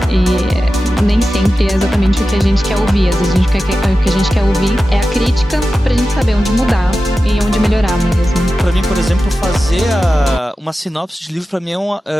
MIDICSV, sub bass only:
0, 0, Header, 1, 2, 480
1, 0, Start_track
1, 0, Tempo, 476190
1, 506, Time_signature, 4, 2, 24, 8
1, 10467, End_track
2, 0, Start_track
2, 0, Title_t, "Sub bass"
2, 0, Program_c, 0, 38
2, 25, Note_on_c, 0, 35, 102
2, 242, Note_off_c, 0, 35, 0
2, 266, Note_on_c, 0, 35, 99
2, 482, Note_off_c, 0, 35, 0
2, 505, Note_on_c, 0, 35, 99
2, 721, Note_off_c, 0, 35, 0
2, 746, Note_on_c, 0, 35, 99
2, 962, Note_off_c, 0, 35, 0
2, 985, Note_on_c, 0, 35, 92
2, 1202, Note_off_c, 0, 35, 0
2, 1225, Note_on_c, 0, 35, 97
2, 1322, Note_off_c, 0, 35, 0
2, 1345, Note_on_c, 0, 35, 93
2, 1441, Note_off_c, 0, 35, 0
2, 1465, Note_on_c, 0, 35, 102
2, 1801, Note_off_c, 0, 35, 0
2, 1826, Note_on_c, 0, 35, 95
2, 1922, Note_off_c, 0, 35, 0
2, 1945, Note_on_c, 0, 35, 99
2, 2161, Note_off_c, 0, 35, 0
2, 2184, Note_on_c, 0, 35, 91
2, 2401, Note_off_c, 0, 35, 0
2, 2425, Note_on_c, 0, 31, 100
2, 2641, Note_off_c, 0, 31, 0
2, 2666, Note_on_c, 0, 31, 98
2, 2882, Note_off_c, 0, 31, 0
2, 2906, Note_on_c, 0, 31, 94
2, 3122, Note_off_c, 0, 31, 0
2, 3144, Note_on_c, 0, 31, 97
2, 3241, Note_off_c, 0, 31, 0
2, 3265, Note_on_c, 0, 31, 97
2, 3361, Note_off_c, 0, 31, 0
2, 3384, Note_on_c, 0, 31, 98
2, 3721, Note_off_c, 0, 31, 0
2, 3743, Note_on_c, 0, 31, 99
2, 3841, Note_off_c, 0, 31, 0
2, 3865, Note_on_c, 0, 31, 102
2, 4081, Note_off_c, 0, 31, 0
2, 4104, Note_on_c, 0, 31, 91
2, 4321, Note_off_c, 0, 31, 0
2, 4344, Note_on_c, 0, 31, 101
2, 4561, Note_off_c, 0, 31, 0
2, 4584, Note_on_c, 0, 31, 101
2, 4801, Note_off_c, 0, 31, 0
2, 4824, Note_on_c, 0, 31, 96
2, 5041, Note_off_c, 0, 31, 0
2, 5063, Note_on_c, 0, 31, 96
2, 5161, Note_off_c, 0, 31, 0
2, 5184, Note_on_c, 0, 31, 97
2, 5281, Note_off_c, 0, 31, 0
2, 5305, Note_on_c, 0, 31, 100
2, 5642, Note_off_c, 0, 31, 0
2, 5664, Note_on_c, 0, 31, 98
2, 5761, Note_off_c, 0, 31, 0
2, 5785, Note_on_c, 0, 43, 104
2, 6002, Note_off_c, 0, 43, 0
2, 6026, Note_on_c, 0, 31, 93
2, 6242, Note_off_c, 0, 31, 0
2, 6265, Note_on_c, 0, 29, 99
2, 6482, Note_off_c, 0, 29, 0
2, 6505, Note_on_c, 0, 29, 101
2, 6722, Note_off_c, 0, 29, 0
2, 6745, Note_on_c, 0, 29, 96
2, 6962, Note_off_c, 0, 29, 0
2, 6985, Note_on_c, 0, 29, 94
2, 7081, Note_off_c, 0, 29, 0
2, 7104, Note_on_c, 0, 29, 96
2, 7201, Note_off_c, 0, 29, 0
2, 7225, Note_on_c, 0, 29, 101
2, 7562, Note_off_c, 0, 29, 0
2, 7586, Note_on_c, 0, 29, 94
2, 7682, Note_off_c, 0, 29, 0
2, 7705, Note_on_c, 0, 29, 98
2, 7922, Note_off_c, 0, 29, 0
2, 7944, Note_on_c, 0, 29, 91
2, 8161, Note_off_c, 0, 29, 0
2, 8186, Note_on_c, 0, 29, 100
2, 8402, Note_off_c, 0, 29, 0
2, 8423, Note_on_c, 0, 29, 94
2, 8640, Note_off_c, 0, 29, 0
2, 8666, Note_on_c, 0, 29, 94
2, 8882, Note_off_c, 0, 29, 0
2, 8904, Note_on_c, 0, 29, 100
2, 9001, Note_off_c, 0, 29, 0
2, 9025, Note_on_c, 0, 29, 98
2, 9121, Note_off_c, 0, 29, 0
2, 9146, Note_on_c, 0, 29, 97
2, 9482, Note_off_c, 0, 29, 0
2, 9505, Note_on_c, 0, 29, 93
2, 9601, Note_off_c, 0, 29, 0
2, 9626, Note_on_c, 0, 29, 103
2, 9842, Note_off_c, 0, 29, 0
2, 9864, Note_on_c, 0, 41, 97
2, 10081, Note_off_c, 0, 41, 0
2, 10106, Note_on_c, 0, 33, 101
2, 10322, Note_off_c, 0, 33, 0
2, 10345, Note_on_c, 0, 33, 98
2, 10467, Note_off_c, 0, 33, 0
2, 10467, End_track
0, 0, End_of_file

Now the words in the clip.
E nem sempre é exatamente o que a gente quer ouvir. Às vezes o que a gente quer ouvir é a crítica pra gente saber onde mudar, e onde melhorar mesmo. Para mim, por exemplo, fazer a, uma sinopse de livro para mim é uma